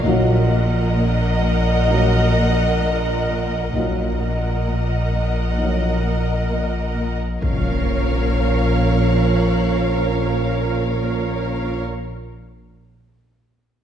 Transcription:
0.04 A#1 A#2 F#3 A#3 D#4 A#4 D#5 F#5
0.50 A#2
0.97 A#2
1.43 A#3
1.88 A#2 F#3 A#3 D#4
2.35 A#2
2.81 A#2
3.27 A#2
3.73 A#1 A#2 F#3 A#3 D#4 A#4 D#5 F#5
4.20 A#2
4.66 A#2
5.12 A#3
5.58 A#2 F#3 A#3 D#4
6.04 A#2
6.50 A#2
6.96 A#2
7.42 A#1 A#2 F3 A#3 C#4 A#4 C#5 F5 C#6 F6, impact
9.14 F#6

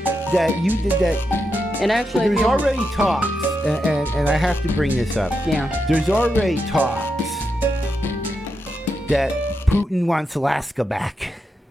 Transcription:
Already playing: D#2
0.06 C#4 G5, high bongo, high conga, long guiro, maracas
0.27 A#5, high bongo, high conga, maracas
0.48 A#4, high bongo, high conga, short guiro, maracas
0.69 A#1, short guiro, maracas
0.90 C#4, high bongo, high conga, long guiro, maracas
1.11 G4, high bongo, high conga, maracas
1.31 F1 G5, high bongo, low bongo, high conga, short guiro, maracas
1.52 A4 F5, high bongo, high conga, short guiro, maracas
1.74 high bongo, high conga, long guiro, maracas
1.95 C4, high bongo, high conga, maracas
2.15 A5, high bongo, high conga, short guiro, maracas
2.36 C2 F4 C6, short guiro, maracas
2.59 C5, high bongo, high conga, long guiro, maracas
2.78 A4 D6, high bongo, high conga, maracas
3.00 D#2 D6, high bongo, low bongo, high conga, short guiro, maracas
3.21 G4 D#6, high bongo, high conga, short guiro, maracas
3.43 C#4, high bongo, high conga, long guiro, maracas
3.64 high bongo, high conga, maracas
3.84 A#4, high bongo, high conga, short guiro, maracas
4.05 A#1, short guiro, maracas
4.27 C#4, high bongo, high conga, long guiro, maracas
4.47 G4, high bongo, high conga, maracas
4.68 F1, high bongo, low bongo, high conga, short guiro, maracas
4.89 A4, high bongo, high conga, short guiro, maracas
5.10 high bongo, high conga, long guiro, maracas
5.31 C4 G5, high bongo, high conga, maracas
5.52 high bongo, high conga, short guiro, maracas
5.71 C2 F4 F5, short guiro, maracas
5.93 C5, high bongo, high conga, long guiro, maracas
6.12 A4 D5, high bongo, high conga
6.16 maracas
6.35 D#2, high bongo, low bongo, high conga, short guiro, maracas
6.56 G4, high bongo, high conga, short guiro, maracas
6.75 C#4 G5, high bongo, high conga, long guiro
6.79 maracas
6.96 A#5, high bongo, high conga, maracas
7.19 A#4, high bongo, high conga, short guiro, maracas
7.39 A#1, short guiro, maracas
7.61 C#4, high bongo, high conga, long guiro, maracas
7.82 G4, high bongo, high conga, maracas
8.03 F1, high bongo, low bongo, high conga, short guiro, maracas
8.24 A4, high bongo, high conga, short guiro, maracas
8.45 high bongo, high conga, long guiro
8.66 C5, high bongo, high conga
8.87 A#4, high bongo, high conga, short guiro
9.08 C2 C5, short guiro
9.29 D5, high bongo, high conga, long guiro
9.50 high bongo, high conga
9.71 D#2, high bongo, low bongo, high conga, short guiro

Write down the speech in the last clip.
that you did that. and actually, There's already talks, and, and and I have to bring this up. yeah. There's already talks that Putin wants Alaska back.